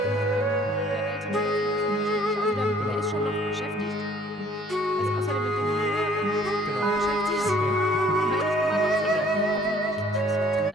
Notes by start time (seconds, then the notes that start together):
Already playing: D#3 G#3 B4 D#5
0.03 G#2
0.41 C#5
0.66 D#3
1.28 G#3
1.33 G#4
1.88 G#3
2.52 G#2
3.12 D#3
3.75 G#3
4.38 G#3
4.70 F#4
4.99 G#2
5.27 G#4
5.61 D#3
6.22 G#3
6.45 G#4
6.83 G#3 B4
7.45 G#2 F#4
8.08 D#3
8.41 D#5
8.71 G#3
9.34 G#3
9.96 G#2
10.15 C#5
10.59 D#3